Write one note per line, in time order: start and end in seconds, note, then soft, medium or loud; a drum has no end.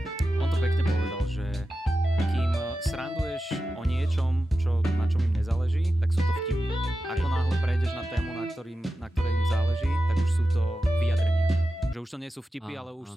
0.05 0.21 A4 medium
0.05 snare soft
0.20 0.99 E2 medium
0.20 0.38 G4 loud
0.20 kick loud
0.20 closed hi-hat medium
0.40 0.54 E4 loud
0.54 0.87 G4 loud
0.54 closed hi-hat medium
0.86 1.06 E3 medium
0.86 1.07 G3 medium
0.86 1.07 D4 medium
0.86 1.08 F#4 medium
0.86 1.20 B4 loud
0.86 snare loud
0.86 closed hi-hat medium
1.05 snare soft
1.20 1.60 B1 loud
1.20 kick medium
1.20 closed hi-hat medium
1.54 closed hi-hat medium
1.69 1.86 A5 loud
1.69 muted fingered electric bass stroke soft
1.86 2.52 E2 medium
1.86 2.04 G5 medium
1.86 kick medium
1.86 closed hi-hat medium
2.04 2.21 E5 medium
2.18 2.39 E3 medium
2.18 2.39 G3 medium
2.18 2.40 D4 medium
2.18 2.40 F#4 medium
2.18 2.38 G5 medium
2.18 snare loud
2.18 closed hi-hat medium
2.38 2.53 E5 medium
2.54 2.85 D5 medium
2.54 closed hi-hat medium
2.69 muted fingered electric bass stroke soft
2.86 3.12 E3 medium
2.86 4.16 E5 loud
2.86 kick loud
2.86 closed hi-hat medium
3.19 kick medium
3.19 closed hi-hat medium
3.51 3.72 E3 medium
3.51 3.72 G3 medium
3.51 3.72 D4 medium
3.51 3.73 F#4 medium
3.51 snare loud
3.51 closed hi-hat medium
3.68 muted fingered electric bass stroke soft
3.85 4.37 E2 medium
3.85 kick medium
3.85 open hi-hat medium
4.18 closed hi-hat medium
4.51 5.30 E2 medium
4.51 kick medium
4.51 closed hi-hat medium
4.85 5.05 E3 medium
4.85 5.05 G3 medium
4.85 5.05 D4 loud
4.85 5.06 F#4 loud
4.85 snare loud
4.85 closed hi-hat medium
5.18 snare medium
5.35 floor tom medium
5.51 6.30 E2 medium
5.51 kick loud
5.51 closed hi-hat medium
5.85 closed hi-hat medium
6.17 6.35 B4 medium
6.17 snare loud
6.17 closed hi-hat medium
6.36 6.52 A4 medium
6.51 6.91 B1 medium
6.51 6.68 G4 medium
6.51 kick medium
6.51 closed hi-hat medium
6.70 6.84 B4 medium
6.84 7.02 A4 medium
6.84 closed hi-hat medium
7.00 muted fingered electric bass stroke soft
7.04 7.18 G4 medium
7.17 7.83 E2 medium
7.17 7.36 B4 medium
7.17 kick medium
7.17 closed hi-hat medium
7.36 7.51 A4 medium
7.51 7.84 G4 medium
7.51 snare medium
7.51 closed hi-hat medium
7.84 8.49 E4 medium
7.84 closed hi-hat medium
8.01 muted fingered electric bass stroke soft
8.01 snare soft
8.17 8.43 E3 loud
8.17 kick loud
8.17 closed hi-hat medium
8.50 closed hi-hat medium
8.84 snare loud
8.84 closed hi-hat medium
9.01 muted fingered electric bass stroke soft
9.17 9.70 E2 medium
9.17 9.50 B4 medium
9.17 kick medium
9.17 closed hi-hat medium
9.50 9.84 D5 medium
9.50 closed hi-hat medium
9.83 10.62 E2 medium
9.83 10.81 B4 medium
9.83 kick medium
9.83 closed hi-hat medium
10.16 snare medium
10.16 closed hi-hat medium
10.50 closed hi-hat medium
10.83 11.62 E2 medium
10.83 11.17 D5 medium
10.83 kick loud
10.83 closed hi-hat medium
11.17 11.94 E5 medium
11.17 closed hi-hat medium
11.49 snare loud
11.49 closed hi-hat medium
11.82 11.94 B1 medium
11.82 kick medium
11.82 closed hi-hat medium